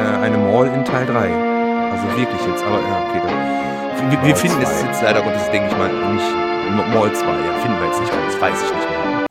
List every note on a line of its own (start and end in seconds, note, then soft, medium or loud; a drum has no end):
0.00 0.10 G1 medium
0.00 0.88 B3 loud
0.00 0.88 D4 medium
0.00 0.88 B4 medium
0.00 0.85 D5 medium
0.00 0.89 E5 medium
0.00 0.89 G5 medium
0.27 0.35 G1 medium
0.27 0.41 G1 medium
0.27 0.37 G2 medium
0.27 0.35 D5 medium
0.27 0.37 D5 medium
0.27 0.39 G5 medium
0.27 taiko low medium
0.59 taiko low medium
0.87 0.95 A#1 medium
0.87 1.00 A#1 medium
0.87 0.97 A#2 loud
0.87 2.07 A#3 loud
0.87 3.26 D4 medium
0.87 3.28 F4 medium
0.87 1.16 F4 medium
0.87 2.07 A#4 loud
0.87 1.17 A#4 medium
0.87 1.20 D5 medium
0.87 3.26 D5 medium
0.87 1.16 D5 loud
0.87 5.71 F5 loud
0.87 taiko loud
1.17 1.25 A#1 medium
1.17 1.30 A#1 medium
1.17 1.27 A#2 medium
1.17 1.27 A#4 medium
1.17 1.25 D5 medium
1.17 1.27 D5 medium
1.17 2.09 F5 loud
1.17 taiko low medium
1.78 1.86 A#1 medium
1.78 1.91 A#1 medium
1.78 1.88 A#2 medium
1.78 1.89 A#4 medium
1.78 1.88 D5 medium
1.78 1.89 D5 medium
1.78 taiko low medium
2.07 2.16 A#1 loud
2.07 2.21 A#1 medium
2.07 2.17 A#2 loud
2.07 2.37 F4 loud
2.07 3.30 F4 loud
2.07 2.37 A#4 medium
2.07 2.37 D5 medium
2.07 2.37 D5 loud
2.07 3.30 F5 loud
2.37 2.46 A#1 medium
2.37 2.52 A#1 medium
2.37 2.48 A#2 medium
2.37 2.70 C5 medium
2.37 2.47 D5 medium
2.37 2.49 D5 medium
2.42 2.50 A#4 medium
2.68 2.77 A#1 medium
2.68 2.82 A#1 medium
2.68 2.78 A#2 medium
2.68 3.00 A#4 medium
2.68 2.76 D5 medium
2.68 2.78 D5 medium
2.68 2.77 F5 medium
2.68 taiko low medium
2.99 3.27 D5 medium
2.99 taiko low medium
3.28 3.37 C#2 loud
3.28 3.42 C#2 loud
3.28 3.38 C#3 loud
3.28 3.90 C#4 loud
3.28 5.71 F4 loud
3.28 3.57 G#4 loud
3.28 5.71 G#4 loud
3.28 3.58 G#4 medium
3.28 3.58 C#5 loud
3.28 3.90 C#5 loud
3.28 3.67 F5 loud
3.28 taiko loud
3.59 3.68 C#2 medium
3.59 3.72 C#2 medium
3.59 3.69 C#3 medium
3.59 3.68 G#4 medium
3.59 3.68 C#5 medium
3.59 taiko low medium
3.88 4.35 C4 loud
3.88 4.36 C5 loud
3.88 4.52 D#5 loud
4.19 4.28 C#2 medium
4.19 4.33 C#2 medium
4.19 4.29 C#3 medium
4.19 4.30 G#4 medium
4.19 4.28 C#5 medium
4.19 4.29 C#5 medium
4.19 taiko low medium
4.36 4.51 A#3 loud
4.36 4.51 A#4 loud
4.49 4.59 C#2 loud
4.49 4.63 C#2 loud
4.49 4.59 C#3 loud
4.49 5.71 G#3 loud
4.49 4.78 G#4 loud
4.49 5.72 G#4 loud
4.49 4.78 C#5 loud
4.49 4.83 C#5 medium
4.80 4.93 C#2 medium
4.80 4.90 C#2 medium
4.80 4.89 C#3 medium
4.80 4.89 G#4 medium
4.80 4.88 C#5 medium
4.80 4.90 C#5 medium
4.80 5.12 F5 loud
4.80 taiko mid loud
5.10 5.19 C#2 medium
5.10 5.23 C#2 medium
5.10 5.20 C#3 medium
5.10 5.19 G#4 medium
5.10 5.19 C#5 medium
5.10 5.41 D#5 loud
5.10 5.18 F5 medium
5.10 taiko mid loud
5.41 5.71 C#5 medium
5.41 taiko low loud
5.70 5.78 D2 loud
5.70 5.83 D2 loud
5.70 6.58 D3 loud
5.70 5.80 D3 loud
5.70 9.27 D4 loud
5.70 5.99 F4 loud
5.70 6.73 F4 loud
5.70 5.99 A4 loud
5.70 6.90 A4 loud
5.70 8.13 A4 loud
5.70 5.99 D5 loud
5.70 9.27 D5 loud
5.70 6.89 F5 loud
5.70 8.10 F5 loud
5.70 taiko loud
6.01 6.09 D2 medium
6.01 6.14 D2 medium
6.01 6.10 D3 medium
6.01 6.10 A4 medium
6.01 6.09 D5 medium
6.01 6.10 D5 medium
6.01 taiko low medium
6.61 6.69 D2 loud
6.61 6.74 D2 medium
6.61 6.70 D3 medium
6.61 6.69 A4 medium
6.61 6.69 D5 medium
6.61 6.70 D5 medium
6.61 taiko low medium
6.90 7.00 D2 loud
6.90 7.05 D2 loud
6.90 7.00 D3 loud
6.90 8.09 F4 loud
6.90 7.20 F4 loud
6.90 7.52 A4 loud
6.90 7.20 A4 loud
6.90 7.21 A4 loud
6.90 7.21 D5 loud
6.90 8.10 F5 loud
7.22 7.30 D2 medium
7.22 7.35 D2 medium
7.22 7.31 D3 medium
7.22 7.30 A4 medium
7.22 7.31 A4 medium
7.22 7.30 D5 medium
7.22 7.31 D5 medium
7.51 7.60 D2 medium
7.51 7.64 D2 medium
7.51 7.60 D3 medium
7.51 7.61 A4 medium
7.51 7.83 D5 loud
7.51 7.61 D5 loud
7.51 7.62 D5 loud
7.51 7.62 F5 medium
7.51 taiko low medium
7.81 8.12 C5 loud
7.81 taiko low medium
8.11 8.24 G1 loud
8.11 8.21 G1 loud
8.11 8.21 G2 loud
8.11 8.71 G4 loud
8.11 8.41 G4 loud
8.11 9.27 B4 loud
8.11 8.41 B4 loud
8.11 8.42 B4 loud
8.11 8.41 B4 loud
8.11 8.41 D5 loud
8.11 8.71 G5 loud
8.11 9.27 G5 loud
8.11 taiko loud
8.42 8.50 G1 loud
8.42 8.55 G1 medium
8.42 8.51 G2 medium
8.42 8.72 A4 loud
8.42 8.52 B4 medium
8.42 8.52 D5 medium
8.42 taiko low medium
8.72 9.03 E4 loud
8.72 9.27 B4 loud
8.72 9.03 E5 loud
9.02 9.15 G1 medium
9.02 9.10 G1 medium
9.02 9.12 G2 medium
9.02 9.27 D4 loud
9.02 9.10 B4 medium
9.02 9.12 B4 medium
9.02 9.10 D5 medium
9.02 9.11 D5 medium
9.02 9.27 D5 loud
9.02 taiko low medium